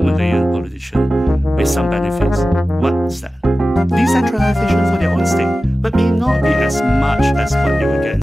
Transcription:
0.02 0.64 F2 medium
0.02 0.18 D#3 medium
0.19 0.62 F3 medium
0.32 0.54 C4 medium
0.32 0.54 F4 medium
0.32 0.55 G#4 medium
0.64 0.89 C2 medium
0.95 1.20 C2 medium
0.95 1.01 C4 medium
0.95 1.01 F4 medium
0.95 1.01 G#4 medium
1.10 1.26 C4 medium
1.10 1.26 F4 medium
1.10 1.27 G#4 medium
1.26 1.88 C#2 medium
1.26 1.35 D#3 medium
1.44 1.72 D#3 medium
1.57 1.79 C#4 medium
1.57 1.80 F4 medium
1.57 1.80 G#4 medium
1.75 2.18 F3 medium
1.88 2.14 G#1 medium
2.19 2.45 G#1 medium
2.19 2.26 G#3 medium
2.19 2.25 C#4 medium
2.19 2.25 F4 medium
2.19 2.26 G#4 medium
2.25 2.31 F3 medium
2.29 2.36 G#3 loud
2.35 2.51 F3 medium
2.35 2.51 C#4 medium
2.35 2.51 F4 medium
2.35 2.51 G#4 medium
2.52 3.14 F2 medium
2.52 2.61 F3 medium
2.68 2.82 D#3 medium
2.82 3.12 F3 medium
2.82 3.04 C4 medium
2.82 3.04 F4 medium
2.82 3.04 G#4 medium
3.14 3.39 C2 medium
3.43 3.70 C2 medium
3.43 3.50 C4 medium
3.43 3.50 F4 medium
3.43 3.50 G#4 medium
3.59 3.75 C4 medium
3.59 3.76 F4 medium
3.59 3.76 G4 medium
3.76 4.26 F2 medium
3.76 3.83 G3 medium
3.76 3.82 F5 medium
3.91 4.09 A#3 medium
3.91 3.97 C4 medium
3.91 3.97 F4 soft
3.91 3.97 G#4 medium
3.91 4.09 G#5 medium
4.06 4.29 C4 medium
4.06 4.21 C4 medium
4.06 4.29 F4 medium
4.06 4.29 G#4 medium
4.06 4.22 A#5 medium
4.22 4.29 A#3 medium
4.22 4.28 G#5 medium
4.38 4.63 C2 medium
4.38 4.53 G#3 medium
4.38 4.53 G5 medium
4.54 5.04 G3 medium
4.54 5.03 F5 medium
4.69 4.95 F2 medium
4.69 4.86 C4 medium
4.69 4.86 F4 medium
4.69 4.86 G#4 medium
5.01 5.51 F2 medium
5.01 5.17 F3 medium
5.01 5.17 D#5 medium
5.16 5.61 G3 medium
5.16 5.22 C4 medium
5.16 5.22 F4 medium
5.16 5.22 A#4 medium
5.16 5.60 F5 medium
5.31 5.53 C4 medium
5.31 5.53 F4 medium
5.31 5.54 G4 medium
5.64 5.88 C2 medium
5.93 6.20 F2 medium
5.93 6.10 C4 medium
5.93 6.11 F4 medium
5.93 6.11 A#4 medium
6.26 6.76 C#2 medium
6.26 6.41 F3 medium
6.26 6.40 D#5 medium
6.40 6.71 F3 medium
6.40 6.46 C#4 medium
6.40 6.47 F4 medium
6.40 6.47 G#4 medium
6.40 6.71 D#5 medium
6.56 6.78 C#4 medium
6.56 6.79 F4 medium
6.56 6.79 G#4 medium
6.73 7.21 G#3 medium
6.73 7.21 F5 medium
6.88 7.13 G#1 medium
7.18 7.44 C#2 medium
7.18 7.35 C#4 medium
7.18 7.34 C#4 medium
7.18 7.35 F4 medium
7.18 7.36 G#4 medium
7.18 7.34 G#5 medium
7.35 7.49 G#3 medium
7.35 7.49 F5 medium
7.50 8.00 C#2 medium
7.50 7.68 G#3 medium
7.50 7.68 F5 medium
7.65 7.83 F3 medium
7.65 7.71 C#4 medium
7.65 7.71 F4 medium
7.65 7.71 G#4 medium
7.65 7.83 D#5 medium
7.80 8.13 D#3 medium
7.80 8.03 C#4 medium
7.80 8.03 F4 medium
7.80 8.03 G#4 medium
7.80 8.13 C#5 medium
8.13 8.22 G#1 medium

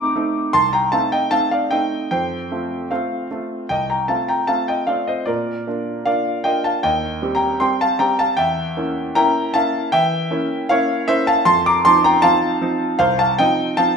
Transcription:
0.00 0.12 A3 medium
0.00 0.12 C4 soft
0.00 0.12 D#4 medium
0.00 0.51 A#5 medium
0.00 0.54 D6 loud
0.15 0.51 A3 soft
0.15 0.51 C4 soft
0.15 0.51 D#4 medium
0.53 0.92 C2 medium
0.53 0.73 A5 medium
0.53 0.74 C6 loud
0.73 0.93 G5 medium
0.73 0.93 A#5 medium
0.92 1.28 A3 soft
0.92 1.28 C4 soft
0.92 1.29 D#4 soft
0.92 1.11 F5 medium
0.92 1.12 A5 medium
1.12 1.31 D#5 medium
1.12 1.32 G5 medium
1.31 1.67 A3 soft
1.31 1.67 C4 soft
1.31 1.68 D#4 soft
1.31 1.50 F5 medium
1.31 1.51 A5 medium
1.51 1.71 D5 medium
1.51 1.72 F5 medium
1.71 2.07 A3 soft
1.71 2.08 C4 soft
1.71 2.08 D#4 soft
1.71 2.09 D#5 medium
1.71 2.09 G5 medium
2.11 2.50 F2 medium
2.11 2.87 C5 medium
2.11 2.90 G5 medium
2.51 2.87 A3 soft
2.51 2.87 C4 soft
2.51 2.87 F4 soft
2.91 3.26 A3 soft
2.91 3.27 C4 soft
2.91 3.27 F4 soft
2.91 3.66 C5 medium
2.91 3.70 F5 medium
3.31 3.66 A3 soft
3.31 3.66 C4 soft
3.31 3.67 F4 soft
3.69 4.08 C2 soft
3.69 3.89 D#5 medium
3.69 3.89 G5 medium
3.90 4.09 G5 medium
3.90 4.09 A#5 medium
4.08 4.44 A3 soft
4.08 4.44 C4 soft
4.08 4.45 F4 soft
4.08 4.28 F5 medium
4.08 4.28 A5 medium
4.28 4.47 G5 medium
4.28 4.48 A#5 medium
4.47 4.84 A3 soft
4.47 4.84 C4 soft
4.47 4.84 F4 soft
4.47 4.67 F5 medium
4.47 4.68 A5 medium
4.68 4.87 D#5 medium
4.68 4.88 G5 medium
4.87 5.23 A3 soft
4.87 5.24 C4 soft
4.87 5.24 F4 soft
4.87 5.07 D5 medium
4.87 5.07 F5 medium
5.07 5.27 C5 medium
5.07 5.28 D#5 medium
5.26 5.65 A#2 medium
5.26 6.02 A#4 medium
5.26 6.05 D5 medium
5.67 6.03 A#3 soft
5.67 6.03 D4 soft
5.67 6.03 F4 soft
6.06 6.41 A#3 soft
6.06 6.41 D4 soft
6.06 6.42 F4 soft
6.06 6.43 D5 medium
6.06 6.45 F5 medium
6.44 6.80 A#3 soft
6.44 6.80 D4 soft
6.44 6.80 F4 soft
6.44 6.63 D#5 medium
6.44 6.64 G5 medium
6.64 6.84 F5 medium
6.64 6.84 A5 medium
6.83 7.21 D#2 medium
6.83 7.32 D#5 medium
6.83 7.35 G5 medium
7.22 7.57 G3 soft
7.22 7.57 C4 soft
7.22 7.58 G4 medium
7.35 7.60 G5 medium
7.35 7.61 A#5 medium
7.60 7.96 G3 soft
7.60 7.96 C4 medium
7.60 7.96 G4 medium
7.60 7.79 G5 medium
7.60 7.80 C6 medium
7.81 7.99 F5 medium
7.81 8.00 A5 medium
7.99 8.34 G3 medium
7.99 8.35 C4 soft
7.99 8.35 G4 medium
7.99 8.18 G5 medium
7.99 8.19 A#5 medium
8.19 8.38 F5 medium
8.19 8.39 A5 medium
8.37 8.76 E2 medium
8.37 9.12 E5 medium
8.37 9.15 G5 medium
8.77 9.12 A#3 soft
8.77 9.12 C#4 soft
8.77 9.13 E4 medium
9.15 9.51 A#3 medium
9.15 9.51 C#4 medium
9.15 9.51 E4 medium
9.15 9.52 G5 medium
9.15 9.54 A#5 loud
9.54 9.89 A#3 soft
9.54 9.90 C#4 medium
9.54 9.90 E4 medium
9.54 9.91 F5 medium
9.54 9.93 A5 medium
9.92 10.30 E3 medium
9.92 10.66 E5 medium
9.92 10.69 G5 loud
10.31 10.66 A#3 medium
10.31 10.66 C#4 medium
10.31 10.66 E4 medium
10.69 11.04 A#3 medium
10.69 11.05 C#4 medium
10.69 11.05 E4 medium
10.69 11.06 C#5 medium
10.69 11.08 F5 loud
11.08 11.43 A#3 medium
11.08 11.43 C#4 medium
11.08 11.43 E4 medium
11.08 11.26 C5 medium
11.08 11.27 E5 loud
11.27 11.46 F5 medium
11.27 11.45 A5 loud
11.45 11.83 F2 medium
11.45 11.64 A5 medium
11.45 11.65 C6 loud
11.66 11.84 A#5 medium
11.66 11.85 D6 loud
11.85 12.20 F3 medium
11.85 12.20 C4 medium
11.85 12.20 D#4 medium
11.85 12.03 A5 medium
11.85 12.04 C6 loud
12.04 12.23 G5 medium
12.04 12.23 A#5 loud
12.22 12.57 F3 medium
12.22 12.58 C4 medium
12.22 12.57 D#4 medium
12.22 12.96 F5 medium
12.22 12.99 A5 loud
12.61 12.96 F3 medium
12.61 12.96 C4 medium
12.61 12.96 D#4 medium
12.99 13.37 C2 medium
12.99 13.18 C5 medium
12.99 13.19 F5 loud
13.19 13.38 F5 medium
13.19 13.38 A5 loud
13.38 13.74 F3 medium
13.38 13.74 C4 medium
13.38 13.75 D#4 medium
13.38 13.76 D#5 medium
13.38 13.78 G5 loud
13.77 13.96 F3 medium
13.77 13.96 C4 medium
13.77 13.96 D#4 medium
13.77 13.96 F5 medium
13.77 13.96 A5 loud

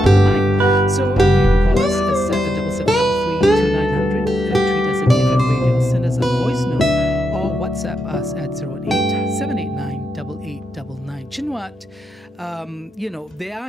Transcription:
0.00 0.28 G1 medium
0.00 0.29 F#4 medium
0.05 1.69 G1 medium
0.05 1.69 G2 medium
0.05 0.49 G3 medium
0.05 1.18 G4 medium
0.05 0.49 B4 medium
0.05 0.49 F#5 medium
0.60 1.01 G3 medium
0.60 1.71 B4 medium
0.60 1.01 B4 medium
0.60 1.01 F#5 medium
1.16 1.42 F#1 medium
1.16 1.71 G3 medium
1.16 1.70 G4 medium
1.16 1.73 B4 medium
1.16 1.73 F#5 medium
1.44 1.70 E1 medium
1.72 3.36 E2 soft
1.72 3.36 E3 soft
1.72 2.17 G3 medium
1.72 2.17 E4 soft
1.72 2.18 D5 medium
1.77 2.16 D5 medium
2.16 2.27 C5 medium
2.29 2.69 G3 medium
2.29 2.69 E4 soft
2.29 2.82 C5 medium
2.29 2.69 D5 medium
2.85 3.39 G3 soft
2.85 3.40 E4 soft
2.85 3.43 B4 medium
2.85 3.40 D5 medium
3.40 5.02 D2 soft
3.40 5.02 D3 soft
3.40 3.84 G3 medium
3.40 3.84 F#4 soft
3.40 4.26 A4 medium
3.40 3.85 B4 medium
3.95 4.35 G3 soft
3.95 4.36 F#4 soft
3.95 4.36 B4 medium
4.27 4.53 G4 medium
4.49 5.05 G3 soft
4.49 5.06 B4 soft
4.49 5.06 F#5 soft
4.55 5.04 G4 medium
5.06 6.75 C2 soft
5.06 5.50 B2 soft
5.06 6.75 C3 soft
5.06 5.50 E4 soft
5.06 5.51 C5 soft
5.10 5.34 D5 medium
5.39 5.89 C5 medium
5.61 6.03 B2 soft
5.61 6.03 E4 soft
5.61 6.03 C5 medium
6.20 6.79 B3 soft
6.20 6.77 E4 soft
6.20 6.80 F#4 medium
6.20 6.81 B4 medium
6.78 8.85 D2 soft
6.78 8.85 D3 soft
6.78 7.29 F#3 soft
6.78 7.30 E4 soft
6.78 7.30 D5 medium
6.78 8.09 E5 medium
7.43 7.93 F#3 soft
7.43 7.93 E4 soft
7.43 7.93 D5 soft
8.13 8.89 F#3 soft
8.13 8.89 E4 soft
8.13 8.89 D5 medium
8.87 13.25 G2 soft
8.87 13.23 A3 soft
8.87 13.25 G4 soft
8.87 13.27 B4 soft
8.91 13.27 G5 medium

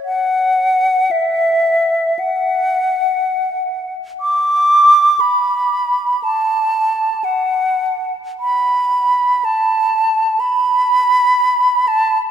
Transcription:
0.05 1.13 F#5 soft
1.11 2.21 E5 soft
2.19 3.94 F#5 soft
4.21 5.22 D6 medium
5.20 6.25 B5 medium
6.24 7.26 A5 soft
7.24 8.14 F#5 medium
8.40 9.46 B5 medium
9.45 10.41 A5 medium
10.40 11.89 B5 medium
11.88 12.18 A5 medium

